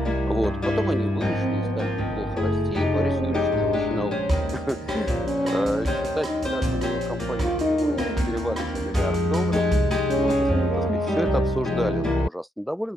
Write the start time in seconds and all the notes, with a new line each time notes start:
Already playing: C2 C3
0.05 G3 A#3 E4
0.43 G2
0.62 G3 A#3 E4
1.21 G#1 G#2 F3 A#3 C4
1.41 C4
1.61 C4
1.79 F3 A#3 C4
1.98 G1 D#3
2.36 F#1 A3 E4 G#4
2.75 F1 F3 G#3 D#4 G4
2.95 C#4
3.17 C4
3.34 G#3 D#4 G4
3.52 G#1 C3
3.73 G#3 D4 G4
3.91 A#1
4.11 C#4 G4 C5
4.29 D#2 D#3, kick, cross-stick, closed hi-hat
4.49 closed hi-hat
4.69 closed hi-hat
4.88 C#4 G4 C5, kick, cross-stick, closed hi-hat
5.07 A#1 A#2 F4, kick, closed hi-hat
5.27 C#4, closed hi-hat
5.46 C#4 G4 C5, cross-stick, closed hi-hat
5.65 kick, closed hi-hat
5.85 D#2 D#3 C#4 G4 C5, kick, closed hi-hat
6.04 closed hi-hat
6.23 D#4, cross-stick, closed hi-hat
6.42 C4 G4 C5, kick, closed hi-hat
6.62 A#1 A#2, kick, closed hi-hat
6.81 C#4 G4 C5, cross-stick, closed hi-hat
7.01 closed hi-hat
7.19 A#3 C4 F4, kick, closed hi-hat
7.39 D#2 D#3 F4, kick, cross-stick, closed hi-hat
7.59 D#4, closed hi-hat
7.78 closed hi-hat
7.97 A#3 C4 F4, kick, cross-stick, closed hi-hat
8.17 D#2 D#3, kick, closed hi-hat
8.37 closed hi-hat
8.56 A#3 C4 F4, cross-stick, closed hi-hat
8.75 kick, closed hi-hat
8.94 F2 F3 G#3 D#4 G4, kick, closed hi-hat
9.14 closed hi-hat
9.34 cross-stick, closed hi-hat
9.52 G#3 D#4 G4, kick, closed hi-hat
9.71 C2, kick, closed hi-hat
9.91 G#3 D#4 G4, cross-stick, closed hi-hat
10.10 C#4, closed hi-hat
10.28 G#3 D#4 G4, kick, closed hi-hat
10.48 F2 F3 C4
10.69 A#3
10.89 G#3
11.07 G3 D#4 G4
11.25 C2 C3
11.65 F3 G#3 D#4 G4
11.87 E3
12.04 C2 C3 G3 A#3 E4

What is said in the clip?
Вот. Потом они вышли и стали неплохо расти, и Борис Юрьевич уже начинал считать, когда него компания переводит, перевалит за миллиард долларов, мы уже с ним, так сказать, все это обсуждали, он был ужасно доволен.